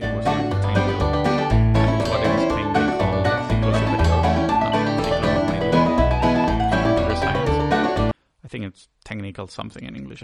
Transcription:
0.01 A1 A2 D5
0.25 D3 A3 D4 F#4 D5 F#5
0.38 D4 F#4
0.51 G1 G2 D4
0.64 B3
0.75 G3 B3 D4 G4 C5 D5 G5
0.87 B3 D4 G4 B4
1.00 D2 D3 D4
1.13 G4 B4
1.24 G3 B3 D4 G4 D5 G5
1.37 D4 G4 A4
1.50 A1 A2 E3
1.74 E3 A3 C#4 E4 C#5 A5
1.87 C#4 E4
2.00 E1 E2 G3 C#5
2.05 A3
2.12 G4 C5
2.24 E3 A3 C#4 E4 C#5 A5
2.37 C#4 E4 C5
2.50 D2 D3 D4
2.62 A4
2.74 D3 A3 D4 F#4 D5 F#5
2.88 D4 F#4
2.99 A1 F#2 A3 D5
3.12 D4
3.24 B2 A3 D4 F#4 D5 F#5
3.37 D4
3.49 A1 A2 E3
3.62 C#4 C#5
3.73 E3 A3 C#4 E4 C#5 E5 A5
3.86 C#4 E4 A5
3.98 E2 G3 G5
4.04 A3
4.11 G4 A5
4.23 E3 A3 C#4 E4 C#5 F#5 A5
4.36 C#4 E4 G5
4.49 A1 A2 D4 A5
4.61 D4 E5
4.73 D3 A3 D4 E4 B4 D5 A5
4.86 G4
4.98 E1 E2 G3 A4
5.04 A3
5.11 D4 D5
5.22 D3 A3 D4 E4 G4 D5 A5
5.36 D4 E4
5.48 E1 E2 E4
5.61 B3 B4
5.72 E3 G#3 B3 E4 B4 C#5 G#5
5.85 B3 E4 D#5
5.98 B1 B2 E4 E5
6.11 E4 G#5
6.22 E3 G#3 B3 E4 B4 G#5 B5
6.35 E4 A5
6.48 A1 A2 E3 G5
6.60 F#5
6.71 E3 G3 A3 C#4 E4 C#5 E5 G5
6.85 C#4 E4 D5
6.97 E1 B2 G3 C#5
7.10 G4 B4
7.22 C#3 A3 E4 G4 C#5 G5
7.35 C#4 B4
7.46 D2 D3 D4 A4
7.59 D4 A#4
7.71 D3 A3 D4 F#4 B4 D5 F#5
7.84 D4 F#4 C#5
7.96 A1 A2 D4 D5

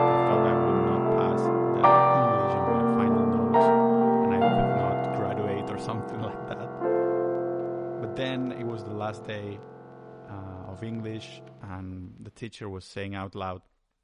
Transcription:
Already playing: F1 F4 A4 D5 F5 A5
0.30 A3
0.67 G3
1.06 A3
1.45 F4
1.84 F1 D5 G5 A#5 D6
2.26 G4
2.67 A#3
3.10 A3
3.54 A#3 A#4 E5 G5 A#5
4.01 G4
4.41 F1 C2 F5
6.81 F4 A4 C5

